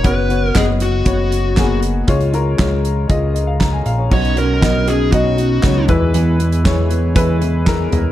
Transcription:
0.03 F#1 B3 F#4 B4 C#5, kick, closed hi-hat
0.28 B3 F#4 C#5, closed hi-hat
0.44 A#4
0.54 F#1 B3 F#4 G#4 D#5, kick, snare, clap, closed hi-hat
0.80 F#4, closed hi-hat
1.05 F#1 B3 F#4 C#5, kick, closed hi-hat
1.32 closed hi-hat
1.56 A#3 F#4 G#4, kick, snare, clap, closed hi-hat
1.63 B3
1.82 closed hi-hat
2.07 C#2 C#3 G#3 F4 C#5, kick, closed hi-hat
2.20 closed hi-hat
2.32 G#3 F4 A#4, closed hi-hat
2.57 C#2 G#3 F4 C#5, kick, snare, clap, closed hi-hat
2.85 closed hi-hat
3.08 C#2 G#3 F4 D#5, kick, closed hi-hat
3.34 D#5, closed hi-hat
3.47 F5
3.60 A#5, kick, snare, clap, closed hi-hat
3.73 G#5
3.86 A#1 F5, closed hi-hat
3.99 C#5
4.10 B1 B2 F#3 B3 C#4 D#4 F#4 C#5, kick, crash
4.25 closed hi-hat
4.36 C#4 D#4 F#4 A#4, closed hi-hat
4.61 F#3 B3 C#4 D#4 F#4 D#5, kick, snare, clap, closed hi-hat
4.86 C#4 D#4 F#4 G#4, closed hi-hat
5.12 B2 F#3 B3 C#4 D#4 F#4 D#5, kick, closed hi-hat
5.37 C#4 D#4 F#4, closed hi-hat
5.62 C#2 F#3 B3 C#4 D#4 F#4 C#5, kick, snare, clap, closed hi-hat
5.88 E2 E3 G#3 B3 E4 G#4 B4, kick, closed hi-hat, floor tom
6.13 E2 E3 B3 E4 G#4, closed hi-hat
6.39 B3 E4 G#4, closed hi-hat
6.52 closed hi-hat
6.64 E3 G#3 B3 E4 G#4 C#5, kick, snare, clap, closed hi-hat
6.89 B3 E4 G#4, closed hi-hat
7.15 E3 G#3 B3 E4 G#4 B4, kick, closed hi-hat
7.41 B3 E4 G#4, closed hi-hat
7.65 E3 G#3 B3 E4 G#4 A#4, kick, snare, clap, closed hi-hat
7.91 E2 B3 E4 G#4, closed hi-hat, floor tom

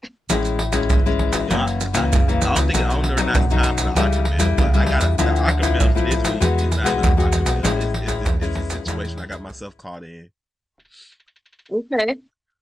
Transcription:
0.29 A1 A2 G#3 C#4 E4, pandeiro, maracas, surdo
0.45 pandeiro, maracas
0.59 pandeiro
0.72 G#3 C#4 E4, pandeiro, maracas, surdo
0.89 G#1 E3, pandeiro, maracas, surdo
1.06 G#3 C#4 E4, pandeiro, maracas
1.19 pandeiro, surdo
1.33 pandeiro, maracas, surdo
1.51 F#1 F#2 E3 A#3 C#4, pandeiro, maracas, surdo
1.67 pandeiro, maracas
1.81 pandeiro, maracas
1.93 C#2 E3 A#3 C#4, pandeiro, maracas, surdo
2.12 F#1 C#3, pandeiro, maracas, surdo
2.28 E3 A#3 C#4, pandeiro, maracas
2.42 pandeiro, maracas
2.55 C#2, pandeiro, maracas
2.73 B1 B2 F#3 A3 D#4, pandeiro, maracas, surdo
2.90 pandeiro, maracas
3.04 pandeiro
3.17 F#3 A3 D#4, pandeiro, maracas, surdo
3.34 B1 F#2, pandeiro, maracas, surdo
3.51 F#3 A3 D#4, pandeiro, maracas
3.64 pandeiro, maracas, surdo
3.78 pandeiro, maracas, surdo
3.95 C#2 C#3 G3 A3 E4, pandeiro, maracas, surdo
4.13 pandeiro, maracas
4.25 pandeiro
4.39 E2 G3 A3 E4, pandeiro, maracas, surdo
4.57 C#2 C#3, pandeiro, maracas, surdo
4.74 G3 A3 E4, pandeiro, maracas
4.87 pandeiro
5.01 E2, pandeiro, maracas
5.18 D2 D3 F3 A3 E4, pandeiro, maracas, surdo
5.36 pandeiro, maracas
5.48 pandeiro
5.62 F3 A3 E4, pandeiro, maracas, surdo
5.79 A1 A2, pandeiro, maracas, surdo
5.95 F3 A3 E4, pandeiro, maracas
6.11 pandeiro, maracas, surdo
6.25 pandeiro, maracas, surdo
6.40 E2 E3 G#3 B3 F#4, pandeiro, maracas, surdo
6.58 pandeiro, maracas
6.72 pandeiro, maracas
6.84 B1 G#3 B3 F#4, pandeiro, maracas, surdo
7.01 E2 B2, pandeiro, maracas, surdo
7.17 G#3 B3 F#4, pandeiro, maracas, surdo
7.32 pandeiro, maracas
7.45 B1, pandeiro, maracas
7.63 A1 A2 G#3 C#4 E4, pandeiro, maracas, surdo
7.81 pandeiro, maracas
7.94 pandeiro
8.06 G#3 C#4 E4, pandeiro, maracas, surdo
8.25 E2 E3, pandeiro, maracas, surdo
8.41 G#3 C#4 E4, pandeiro, maracas
8.55 pandeiro, surdo
8.70 pandeiro, maracas, surdo
8.86 E2 A2 G#3 C#4 E4, pandeiro, maracas, surdo
9.05 pandeiro, maracas
9.18 pandeiro
9.29 E2 G#3 C#4 E4, pandeiro, maracas, surdo
9.49 E3, pandeiro, maracas, surdo
9.65 G#3 C#4 E4, pandeiro, maracas
9.79 pandeiro, maracas
9.91 E2, pandeiro, maracas

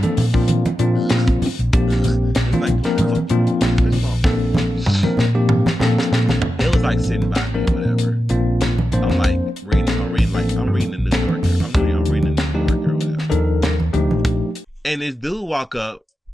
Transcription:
0.03 F3 A#3 C4 D4 A4, muted fingered electric bass stroke, closed hi-hat, high conga
0.17 A#2, open hi-hat, low conga
0.34 F3 A#3 C4 D4 F4, kick
0.48 closed hi-hat, high conga
0.65 muted fingered electric bass stroke, closed hi-hat, high conga
0.79 A#2 F3 A#3 C4 D4 F4, closed hi-hat
1.09 A#2, snare, closed hi-hat
1.27 A#1, kick, closed hi-hat
1.42 muted fingered electric bass stroke, open hi-hat, low conga
1.59 A#1, closed hi-hat
1.73 A#1 F3 A#3 C4 D4 G4, kick, closed hi-hat
1.90 snare, closed hi-hat
2.04 closed hi-hat, low conga
2.35 A#1, snare, closed hi-hat
2.53 F3 A#3 C4 D4 F4, closed hi-hat, high conga
2.67 A#1, closed hi-hat, low conga
2.84 F3 A#3 C4 D4 A#4, snare, closed hi-hat
2.98 A#2, closed hi-hat, high conga
3.15 closed hi-hat, high conga
3.29 A#2 F3 A#3 C4 D4 F4, closed hi-hat
3.47 closed hi-hat
3.61 A#1, snare, closed hi-hat
3.78 kick, closed hi-hat
3.92 open hi-hat, low conga
4.24 F3 A#3 C4 D4 A4, kick, snare
4.55 snare, high conga, low conga
4.86 G2, mid tom
5.03 F3 A#3 C4 D4 A#4, muted fingered electric bass stroke, high conga
5.17 A#2, snare, low conga
5.35 F3 A#3 C4 D4 G4
5.49 mid tom, high conga
5.66 muted fingered electric bass stroke, snare, high conga
5.80 A#2 F3 A#3 C4 D4 A4, snare, low conga
5.98 snare
6.12 A#2, snare
6.29 A#1, snare, high conga
6.42 floor tom, low conga
6.59 A#1, snare
6.73 A#1 F3 A#3 C4 D4 A4, kick, closed hi-hat
7.04 A1, closed hi-hat
7.22 high conga
7.35 snare, closed hi-hat
7.54 F3 A#3 C4 D4 A#4
7.67 kick, closed hi-hat, high conga, low conga
7.85 A#2
7.98 closed hi-hat
8.29 A#1 F3 A#3 C4 D4 F4, closed hi-hat, low conga
8.61 snare, closed hi-hat, low conga
8.79 high conga
8.92 A1 F3 A#3 C4 D4 C5, closed hi-hat, low conga
9.10 F2, snare, high conga
9.24 kick, closed hi-hat
9.56 closed hi-hat
9.72 A#1 F3 A#3 C4 D4 A4, kick, high conga
9.87 snare, closed hi-hat
10.18 A1, kick, open hi-hat, high conga, low conga
10.35 F3 A#3 C4 D4 A4
10.49 closed hi-hat
10.67 G2
10.80 closed hi-hat, low conga
10.98 A#1
11.11 F3 A#3 C4 D4 A4, snare, closed hi-hat, low conga
11.29 high conga
11.43 F2, open hi-hat, low conga
11.60 muted fingered electric bass stroke, high conga
11.75 D#2 F3 A3 D4 D#4 G4, kick, closed hi-hat
12.05 D2, closed hi-hat
12.23 high conga
12.37 snare, closed hi-hat
12.54 F3 A3 D4 D#4 G4
12.68 kick, closed hi-hat, high conga, low conga
12.86 D#3
13.01 closed hi-hat
13.18 snare
13.30 D#2 F3 D4 D#4 A4 A#4, closed hi-hat, low conga
13.62 snare, closed hi-hat, low conga
13.80 high conga
13.93 D2 F3 A3 D4 D#4 G4, closed hi-hat, low conga
14.10 A#1, high conga
14.25 kick, closed hi-hat
14.55 closed hi-hat

